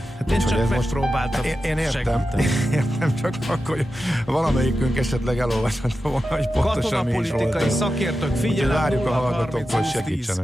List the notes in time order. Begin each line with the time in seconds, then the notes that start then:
Already playing: A#1 D3 F3 G3 C4 F5
0.27 F1 F3 A#3, brush sweep, snare
0.32 A5
1.03 G5
1.32 brush sweep, snare, hi-hat pedal
2.02 A1
2.07 F5
2.34 A#1 D3 F3 G#3, brush sweep
2.39 C4
3.42 brush sweep, snare, hi-hat pedal
4.45 F1 G#3 A#3 F4, brush sweep, snare
5.50 brush sweep, snare, hi-hat pedal
6.24 D#5
6.55 D#2, brush sweep, snare
7.30 D5
7.56 D3 F3 G3, brush sweep, snare, hi-hat pedal
7.62 A#3
8.29 A#2 G3 A#3 C4
8.64 A#1, brush sweep
8.70 D#5
9.69 brush sweep, snare, hi-hat pedal
9.74 G5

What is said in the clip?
Hát én Úgyhogy csak ez megpróbáltam én, én értem, segíteni. értem, csak akkor hogy valamelyikünk esetleg elolvashatta volna, hogy pontosan mi is volt ez. szakértők, Úgyhogy figyelem, várjuk a 0 hallgatóktól, 30 hogy 20 10 segítsenek.